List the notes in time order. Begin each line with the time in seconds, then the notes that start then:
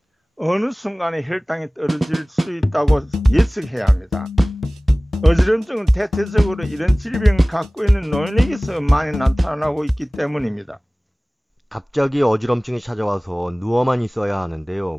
1.89 snare
2.01 snare
2.13 snare
2.38 snare
2.63 mid tom
2.88 kick, closed hi-hat, muted conga, low conga
3.13 closed hi-hat, muted conga, high conga
3.25 kick, closed hi-hat
3.39 kick, snare, muted conga
3.51 closed hi-hat
3.62 closed hi-hat, muted conga
3.77 closed hi-hat
3.87 kick, closed hi-hat
4.12 closed hi-hat, muted conga, high conga
4.26 closed hi-hat
4.38 kick, snare, muted conga, high conga
4.63 open hi-hat, muted conga, low conga
4.76 closed hi-hat
4.88 kick, closed hi-hat, muted conga, low conga
5.13 closed hi-hat, high conga
5.25 kick, closed hi-hat
5.39 kick, snare
5.62 closed hi-hat
5.77 closed hi-hat
5.87 kick, closed hi-hat
6.00 closed hi-hat
6.13 closed hi-hat, muted conga, high conga
6.26 closed hi-hat
6.38 kick, snare, muted conga, high conga
6.63 open hi-hat, low conga
6.76 closed hi-hat
6.88 kick, closed hi-hat, muted conga, low conga
7.02 closed hi-hat
7.14 closed hi-hat, high conga
7.25 kick, closed hi-hat
7.39 kick, snare, muted conga
7.51 closed hi-hat
7.62 closed hi-hat, muted conga
7.77 closed hi-hat
7.87 kick, closed hi-hat, muted conga
8.02 snare
8.13 closed hi-hat, high conga
8.26 closed hi-hat
8.38 kick, snare, high conga
8.63 open hi-hat, muted conga, low conga
8.76 closed hi-hat
8.89 kick, closed hi-hat, low conga
9.14 closed hi-hat, high conga
9.25 kick, closed hi-hat
9.39 kick, snare, muted conga
9.62 closed hi-hat, muted conga, low conga
9.77 closed hi-hat
9.87 kick, closed hi-hat
10.01 closed hi-hat
10.13 closed hi-hat, muted conga, high conga
10.27 closed hi-hat
10.39 kick, snare, high conga
10.52 closed hi-hat
10.64 open hi-hat, low conga
10.77 closed hi-hat